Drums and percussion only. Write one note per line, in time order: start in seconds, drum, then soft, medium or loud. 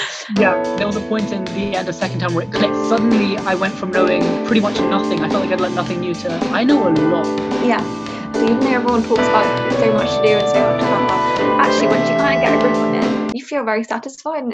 0.36 kick medium
0.36 closed hi-hat medium
0.64 closed hi-hat soft
0.78 kick medium
0.92 closed hi-hat medium
1.19 kick medium
1.19 closed hi-hat soft
1.47 kick medium
1.47 closed hi-hat medium
1.74 closed hi-hat soft
2.01 closed hi-hat medium
2.28 closed hi-hat soft
2.56 kick medium
2.56 closed hi-hat medium
2.84 closed hi-hat soft
2.98 kick medium
3.11 snare medium
3.11 closed hi-hat medium
3.38 kick medium
3.38 open hi-hat medium
3.65 kick medium
3.65 closed hi-hat medium
3.93 closed hi-hat soft
4.07 kick medium
4.21 snare medium
4.21 closed hi-hat medium
4.49 kick medium
4.49 open hi-hat medium
4.63 snare soft
4.76 kick medium
4.76 closed hi-hat medium
5.04 closed hi-hat soft
5.17 kick medium
5.30 snare medium
5.30 closed hi-hat medium
5.59 kick medium
5.59 open hi-hat medium
5.86 kick medium
5.86 closed hi-hat medium
6.14 closed hi-hat soft
6.28 snare soft
6.41 snare medium
6.41 closed hi-hat medium
6.69 closed hi-hat medium
6.96 kick medium
6.96 closed hi-hat medium
7.24 closed hi-hat soft
7.38 kick medium
7.38 snare soft
7.51 snare medium
7.51 closed hi-hat medium
7.79 kick medium
7.79 open hi-hat medium
8.06 kick medium
8.06 closed hi-hat medium
8.34 closed hi-hat medium
8.47 kick medium
8.61 snare medium
8.61 closed hi-hat medium
8.88 kick medium
8.88 open hi-hat medium
9.15 kick medium
9.15 crash medium
9.43 closed hi-hat medium
9.57 kick medium
9.70 snare medium
9.70 closed hi-hat medium
9.98 closed hi-hat medium
10.26 closed hi-hat medium
10.40 kick medium
10.54 closed hi-hat medium
10.81 snare medium
10.81 closed hi-hat medium
11.08 kick medium
11.08 open hi-hat medium
11.36 kick loud
11.36 closed hi-hat medium
11.63 closed hi-hat soft
11.78 kick medium
11.90 snare medium
11.90 closed hi-hat medium
12.19 closed hi-hat medium
12.46 closed hi-hat medium
12.61 kick medium
12.74 closed hi-hat medium
13.02 snare medium
13.02 closed hi-hat medium
13.29 kick medium
13.29 closed hi-hat medium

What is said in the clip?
yeah. There was a point in the end of second term where it clicked. Suddenly i went from knowing pretty much nothing. I felt like i'd learned nothing new to i know a lot. Yeah. So even though everyone talks about it's so much to do and so much to cover actually once you kind of get a grip on it you feel very satisfied and